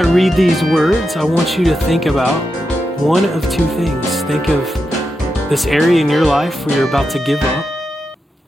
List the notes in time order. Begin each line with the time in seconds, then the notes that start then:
0.03 C2 C3 G3 D#4 G4 C5 D#5 F5, kick, closed hi-hat, tambourine, muted conga
0.31 D#4 G4 C5 D#5, kick, closed hi-hat, high conga
0.40 closed hi-hat, high conga
0.48 F2 D#4 G4 C5 D#5 G5, snare, closed hi-hat, tambourine, muted conga, high conga
0.75 D#2 G2 D#4 G4 C5 D#5, closed hi-hat, low conga
0.91 A2 D#4 G4 C5 D#5, kick, closed hi-hat, tambourine
1.07 F2
1.20 F2 D#4 G4 C5 D#5, closed hi-hat, muted conga, high conga
1.28 high conga
1.36 D#2 G2 D#4 G4 C5 D5, snare, closed hi-hat, tambourine, muted conga
1.64 G1 G2 D#4 G4 C5 F5, kick, closed hi-hat, high conga, low conga
1.80 F1 F2 F3 C4 F4 A#4 C5, kick, closed hi-hat, tambourine
2.08 C4 F4 A#4 C5, kick, closed hi-hat, muted conga, high conga
2.17 closed hi-hat, high conga
2.25 A#1 C4 F4 A#4 C5 D#5, snare, closed hi-hat, tambourine, high conga
2.53 A1 G2 C4 F4 A#4 C5, closed hi-hat, muted conga, low conga
2.69 A2 C4 F4 A#4 C5, kick, closed hi-hat, tambourine, muted conga
2.84 A#1
2.96 A#1 C4 F4 A#4 C5, closed hi-hat, muted conga, high conga
3.06 high conga
3.14 A1 G2 C4 F4 A#4 C5 D#5, snare, closed hi-hat, tambourine, muted conga
3.42 C2 F2 C4 F4 A#4 C5, kick, closed hi-hat, high conga, low conga
3.57 D2 D3 F#3 D4 F#4 A4 C5, kick, closed hi-hat, tambourine, muted conga
3.85 D4 F#4 A4 C5, kick, closed hi-hat, high conga
3.95 high conga
4.01 F#2 D4 F#4 A4 C5, snare, closed hi-hat, tambourine, high conga
4.30 D2 F#2 D4 F#4 A4 C5, closed hi-hat, low conga
4.47 A2 D4 F#4 A4 C5, kick, closed hi-hat, tambourine
4.61 D#2
4.75 D#2 D4 F#4 A4 C5, kick, closed hi-hat, high conga
4.83 high conga
4.91 D2 F#2 D4 F#4 A4 C5, snare, closed hi-hat, tambourine, muted conga
5.19 F#1 D2 D4 F#4 A4 C5, kick, closed hi-hat, high conga, low conga
5.35 G1 G2 D3 A#3 D4 G4 A#4 D5, kick, closed hi-hat, tambourine, muted conga
5.63 D4 G4 A#4 D5, kick, closed hi-hat, muted conga, high conga
5.72 high conga
5.79 C2 D4 G4 A#4 D5, snare, closed hi-hat, tambourine, high conga
5.94 snare, closed hi-hat
6.08 A2 D4 G4 A4 A#4 C5 D5, closed hi-hat, muted conga, low conga
6.24 A#2 D4 G4 A#4 D5, kick, closed hi-hat, tambourine, muted conga
6.38 C2
6.52 C2 D4 G4 A#4 D5, closed hi-hat, high conga
6.60 high conga
6.68 A#1 A2 D4 G4 A4 A#4 B4 D5, snare, closed hi-hat, tambourine, muted conga
6.96 A#1 G2 D4 G4 A#4 D5 D#5, kick, open hi-hat, muted conga, high conga, low conga
7.41 C2 C3 G3 D#4 G4 C5, kick, snare, crash